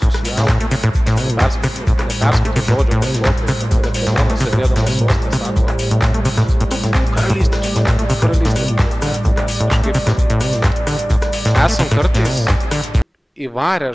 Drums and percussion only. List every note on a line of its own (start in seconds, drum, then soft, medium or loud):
0.02 kick loud
0.02 closed hi-hat medium
0.02 shaker soft
0.14 cross-stick medium
0.14 snare soft
0.14 closed hi-hat soft
0.14 shaker soft
0.24 snare soft
0.24 closed hi-hat medium
0.24 open hi-hat loud
0.24 shaker medium
0.37 snare soft
0.37 closed hi-hat medium
0.37 shaker soft
0.48 kick loud
0.48 cross-stick soft
0.48 snare loud
0.48 clap loud
0.48 closed hi-hat medium
0.48 shaker medium
0.60 closed hi-hat medium
0.60 shaker soft
0.71 closed hi-hat medium
0.71 open hi-hat loud
0.71 shaker medium
0.82 cross-stick medium
0.82 closed hi-hat medium
0.82 shaker soft
0.94 kick loud
0.94 closed hi-hat medium
0.94 shaker medium
1.06 snare medium
1.06 closed hi-hat medium
1.06 shaker soft
1.17 cross-stick soft
1.17 closed hi-hat medium
1.17 open hi-hat loud
1.17 shaker medium
1.30 closed hi-hat medium
1.30 shaker soft
1.40 kick loud
1.40 snare loud
1.40 clap loud
1.40 closed hi-hat medium
1.40 shaker medium
1.52 closed hi-hat soft
1.52 shaker soft
1.63 cross-stick medium
1.63 closed hi-hat medium
1.63 open hi-hat loud
1.63 shaker medium
1.76 closed hi-hat soft
1.76 closed hi-hat medium
1.76 shaker soft
1.87 kick loud
1.87 closed hi-hat medium
1.87 shaker soft
1.99 cross-stick medium
1.99 clap soft
1.99 closed hi-hat soft
1.99 shaker soft
2.10 closed hi-hat medium
2.10 open hi-hat loud
2.10 shaker loud
2.22 closed hi-hat medium
2.22 shaker soft
2.32 kick loud
2.32 cross-stick soft
2.32 snare loud
2.32 clap loud
2.32 closed hi-hat medium
2.32 shaker medium
2.45 closed hi-hat medium
2.45 shaker soft
2.56 closed hi-hat medium
2.56 open hi-hat loud
2.56 shaker medium
2.68 cross-stick medium
2.68 snare soft
2.68 closed hi-hat medium
2.68 shaker soft
2.79 kick loud
2.79 closed hi-hat medium
2.79 shaker medium
2.91 closed hi-hat medium
2.91 shaker soft
3.02 cross-stick soft
3.02 closed hi-hat medium
3.02 open hi-hat loud
3.02 shaker medium
3.14 snare soft
3.14 closed hi-hat medium
3.14 shaker soft
3.24 kick loud
3.24 snare loud
3.24 clap loud
3.24 closed hi-hat medium
3.24 shaker medium
3.37 closed hi-hat soft
3.37 shaker soft
3.48 cross-stick medium
3.48 closed hi-hat medium
3.48 open hi-hat loud
3.48 shaker medium
3.60 closed hi-hat medium
3.60 shaker soft
3.71 kick loud
3.71 closed hi-hat medium
3.71 shaker medium
3.83 cross-stick medium
3.83 snare soft
3.83 closed hi-hat soft
3.83 shaker soft
3.94 snare soft
3.94 closed hi-hat medium
3.94 open hi-hat loud
3.94 shaker medium
4.06 snare soft
4.06 closed hi-hat medium
4.06 shaker soft
4.17 kick loud
4.17 cross-stick soft
4.17 snare loud
4.17 clap loud
4.17 closed hi-hat loud
4.17 shaker medium
4.30 closed hi-hat medium
4.30 shaker soft
4.40 closed hi-hat medium
4.40 open hi-hat loud
4.40 shaker loud
4.53 cross-stick medium
4.53 closed hi-hat medium
4.53 shaker soft
4.63 kick loud
4.63 closed hi-hat medium
4.63 shaker medium
4.76 snare soft
4.76 closed hi-hat medium
4.76 shaker soft
4.87 cross-stick soft
4.87 closed hi-hat medium
4.87 open hi-hat loud
4.87 shaker medium
4.99 closed hi-hat medium
4.99 shaker soft
5.09 kick loud
5.09 snare loud
5.09 clap loud
5.09 closed hi-hat medium
5.09 shaker medium
5.22 closed hi-hat soft
5.22 shaker soft
5.32 cross-stick medium
5.32 closed hi-hat medium
5.32 open hi-hat loud
5.32 shaker loud
5.45 closed hi-hat soft
5.45 closed hi-hat medium
5.45 shaker soft
5.56 kick loud
5.56 closed hi-hat medium
5.56 shaker medium
5.68 cross-stick medium
5.68 clap soft
5.68 closed hi-hat soft
5.68 shaker soft
5.79 closed hi-hat medium
5.79 open hi-hat loud
5.79 shaker medium
5.91 closed hi-hat medium
5.91 shaker soft
6.02 kick loud
6.02 cross-stick soft
6.02 snare loud
6.02 clap loud
6.02 closed hi-hat medium
6.02 shaker medium
6.14 closed hi-hat soft
6.14 shaker soft
6.25 closed hi-hat medium
6.25 open hi-hat loud
6.25 shaker medium
6.37 cross-stick medium
6.37 snare soft
6.37 closed hi-hat medium
6.37 shaker soft
6.48 kick loud
6.48 closed hi-hat medium
6.48 shaker medium
6.60 closed hi-hat soft
6.60 shaker soft
6.70 cross-stick soft
6.70 closed hi-hat medium
6.70 open hi-hat loud
6.70 shaker medium
6.84 snare soft
6.84 closed hi-hat medium
6.84 shaker soft
6.94 kick loud
6.94 snare loud
6.94 clap loud
6.94 closed hi-hat medium
6.94 shaker soft
7.06 closed hi-hat soft
7.06 shaker soft
7.17 cross-stick medium
7.17 closed hi-hat medium
7.17 open hi-hat loud
7.17 shaker medium
7.30 closed hi-hat medium
7.30 shaker soft
7.40 kick loud
7.40 closed hi-hat medium
7.40 shaker medium
7.52 cross-stick medium
7.52 snare soft
7.52 closed hi-hat soft
7.52 shaker soft
7.63 snare soft
7.63 closed hi-hat medium
7.63 open hi-hat loud
7.63 shaker medium
7.76 snare medium
7.76 closed hi-hat medium
7.76 shaker soft
7.87 kick loud
7.87 cross-stick soft
7.87 snare loud
7.87 clap loud
7.87 closed hi-hat medium
7.87 shaker soft
7.99 closed hi-hat medium
7.99 shaker soft
8.10 closed hi-hat medium
8.10 open hi-hat loud
8.10 shaker medium
8.22 cross-stick medium
8.22 closed hi-hat medium
8.22 shaker soft
8.33 kick loud
8.33 closed hi-hat medium
8.33 shaker medium
8.45 snare medium
8.45 closed hi-hat medium
8.45 shaker soft
8.56 cross-stick soft
8.56 closed hi-hat medium
8.56 open hi-hat loud
8.56 shaker medium
8.68 closed hi-hat medium
8.68 shaker soft
8.79 kick loud
8.79 snare loud
8.79 clap loud
8.79 closed hi-hat medium
8.79 shaker medium
8.91 closed hi-hat soft
8.91 shaker soft
9.02 cross-stick medium
9.02 closed hi-hat medium
9.02 open hi-hat loud
9.02 shaker loud
9.14 closed hi-hat medium
9.14 closed hi-hat soft
9.14 shaker soft
9.25 kick loud
9.25 closed hi-hat medium
9.25 shaker soft
9.37 cross-stick medium
9.37 clap soft
9.37 closed hi-hat soft
9.37 shaker soft
9.48 closed hi-hat medium
9.48 open hi-hat loud
9.48 shaker medium
9.61 closed hi-hat medium
9.61 shaker soft
9.71 kick loud
9.71 cross-stick soft
9.71 snare loud
9.71 clap loud
9.71 closed hi-hat medium
9.71 shaker soft
9.83 closed hi-hat medium
9.83 shaker soft
9.94 closed hi-hat medium
9.94 open hi-hat loud
9.94 shaker medium
10.07 cross-stick medium
10.07 snare medium
10.07 closed hi-hat medium
10.07 shaker soft
10.17 kick loud
10.17 closed hi-hat medium
10.17 shaker medium
10.30 closed hi-hat medium
10.30 shaker soft
10.41 cross-stick soft
10.41 closed hi-hat medium
10.41 open hi-hat loud
10.41 shaker medium
10.52 snare soft
10.52 closed hi-hat medium
10.52 shaker soft
10.64 kick loud
10.64 snare loud
10.64 clap loud
10.64 closed hi-hat medium
10.64 shaker medium
10.75 closed hi-hat soft
10.75 shaker soft
10.87 cross-stick medium
10.87 closed hi-hat medium
10.87 open hi-hat loud
10.87 shaker medium
10.99 closed hi-hat medium
10.99 shaker soft
11.10 kick loud
11.10 closed hi-hat medium
11.10 shaker medium
11.21 cross-stick medium
11.21 snare soft
11.21 closed hi-hat soft
11.21 shaker soft
11.33 snare soft
11.33 closed hi-hat medium
11.33 open hi-hat loud
11.33 shaker medium
11.45 snare medium
11.45 closed hi-hat medium
11.45 shaker soft
11.55 kick loud
11.55 cross-stick soft
11.55 snare loud
11.55 clap loud
11.55 closed hi-hat medium
11.55 shaker soft
11.68 closed hi-hat medium
11.68 shaker soft
11.79 closed hi-hat medium
11.79 open hi-hat loud
11.79 shaker medium
11.91 cross-stick medium
11.91 closed hi-hat medium
11.91 shaker soft
12.02 kick loud
12.02 closed hi-hat medium
12.02 shaker medium
12.14 snare medium
12.14 closed hi-hat medium
12.14 shaker soft
12.25 cross-stick soft
12.25 closed hi-hat medium
12.25 open hi-hat loud
12.25 shaker medium
12.37 closed hi-hat medium
12.37 shaker soft
12.48 kick loud
12.48 snare loud
12.48 clap loud
12.48 closed hi-hat medium
12.48 shaker medium
12.60 closed hi-hat soft
12.60 shaker soft
12.71 cross-stick medium
12.71 closed hi-hat medium
12.71 open hi-hat loud
12.71 shaker medium
12.83 closed hi-hat soft
12.83 closed hi-hat medium
12.83 shaker soft
12.94 kick loud
12.94 closed hi-hat medium
12.94 shaker medium